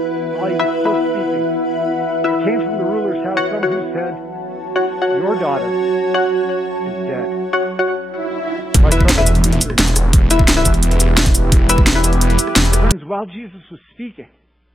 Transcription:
Already playing: ambient pad E4 B4 E5 F#5
0.59 synth stab E4 B4 E5
0.85 synth stab E4 B4 E5
2.24 synth stab E4 B4 E5
3.19 ambient pad F#4 C#5 A5
3.37 synth stab F#4 C#5 F#5
3.53 ambient pad C#5
3.63 synth stab F#4 C#5 F#5
4.76 synth stab F#4 C#5 F#5
5.02 synth stab F#4 C#5 F#5
5.97 ambient pad E5
6.14 synth stab F#4 C#5 F#5
7.53 synth stab F#4 C#5 F#5
7.79 synth stab F#4 C#5 F#5
8.05 swell
8.74 detuned saw bass E1, ambient pad E4 G4 B4, kick, closed hi-hat, impact
8.92 synth stab E4 B4 E5, closed hi-hat, shaker
9.01 kick
9.09 snare, closed hi-hat
9.18 synth stab E4 B4 E5, cross-stick
9.26 closed hi-hat, shaker
9.35 closed hi-hat
9.44 closed hi-hat
9.52 closed hi-hat
9.61 closed hi-hat, shaker
9.70 cross-stick
9.79 detuned saw bass E1, snare, closed hi-hat
9.87 shaker
9.96 cross-stick, closed hi-hat, shaker
10.13 kick, closed hi-hat
10.31 synth stab E4 B4 E5, closed hi-hat, shaker
10.39 kick
10.48 snare, closed hi-hat
10.57 synth stab E4 B4 E5, cross-stick
10.65 detuned saw bass E1, kick, closed hi-hat, shaker
10.74 closed hi-hat
10.83 closed hi-hat
10.91 closed hi-hat
11.00 closed hi-hat, shaker
11.17 snare, closed hi-hat
11.26 kick, shaker
11.35 closed hi-hat, shaker
11.52 detuned saw bass E1, kick, closed hi-hat
11.69 synth stab E4 B4 E5, closed hi-hat, shaker
11.78 kick
11.87 snare, closed hi-hat
11.95 synth stab E4 B4 E5, cross-stick
12.04 closed hi-hat, shaker
12.13 closed hi-hat
12.21 closed hi-hat
12.30 closed hi-hat
12.39 closed hi-hat, shaker
12.47 cross-stick
12.56 detuned saw bass E1, snare, closed hi-hat
12.65 shaker
12.73 cross-stick, closed hi-hat, shaker

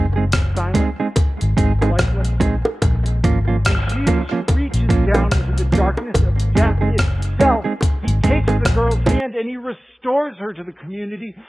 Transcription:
Already playing: fingered electric bass F#1
0.16 clean electric guitar G#3 C4 D#4 G#4
0.32 kick, cross-stick, closed hi-hat
0.57 closed hi-hat
0.74 clean electric guitar G#3 C4 D#4 G#4, kick, closed hi-hat, high bongo
1.00 clean electric guitar G#3 C4 D#4 G#4
1.16 kick, closed hi-hat, high bongo
1.41 fingered electric bass G#1, closed hi-hat
1.57 fingered electric bass G#1, clean electric guitar G#3 C4 D#4 G#4, kick, closed hi-hat
1.81 clean electric guitar G#3 C4 D#4 G#4, closed hi-hat, high bongo
1.99 fingered electric bass A#1, kick, cross-stick, closed hi-hat
2.25 closed hi-hat
2.40 clean electric guitar G#3 C4 D#4 G#4, kick, closed hi-hat, low bongo
2.65 high bongo
2.82 fingered electric bass A#1, kick, closed hi-hat, high bongo
3.06 closed hi-hat
3.24 fingered electric bass G#1, clean electric guitar F3 A#3 C#4 F4, kick, closed hi-hat
3.48 clean electric guitar F3 A#3 C#4 F4
3.65 kick, cross-stick, closed hi-hat
3.90 closed hi-hat
4.07 clean electric guitar F3 A#3 C#4 F4, kick, closed hi-hat, high bongo
4.31 clean electric guitar F3 A#3 C#4 F4
4.48 kick, closed hi-hat, high bongo
4.74 fingered electric bass A#1, closed hi-hat
4.89 fingered electric bass A#1, clean electric guitar F3 A#3 C#4 F4, kick, closed hi-hat
5.14 clean electric guitar F3 A#3 C#4 F4, closed hi-hat, high bongo
5.31 fingered electric bass C2, kick, cross-stick, closed hi-hat
5.58 closed hi-hat
5.72 clean electric guitar F3 A#3 C#4 F4, kick, closed hi-hat, low bongo
5.97 high bongo
6.14 fingered electric bass G#1, kick, closed hi-hat, high bongo
6.40 closed hi-hat
6.55 fingered electric bass F#1, clean electric guitar G#3 C4 D#4 G#4, kick, closed hi-hat
6.81 clean electric guitar G#3 C4 D#4 G#4
6.98 kick, cross-stick, closed hi-hat
7.22 closed hi-hat
7.40 clean electric guitar G#3 C4 D#4 G#4, kick, closed hi-hat, high bongo
7.64 clean electric guitar G#3 C4 D#4 G#4
7.81 kick, closed hi-hat, high bongo
8.07 fingered electric bass G#1, closed hi-hat
8.24 clean electric guitar G#3 C4 D#4 G#4, kick, closed hi-hat
8.48 clean electric guitar G#3 C4 D#4 G#4, closed hi-hat, high bongo
8.65 fingered electric bass A#1, kick, cross-stick, closed hi-hat
8.91 closed hi-hat
9.06 clean electric guitar G#3 C4 D#4 G#4, kick, closed hi-hat, low bongo

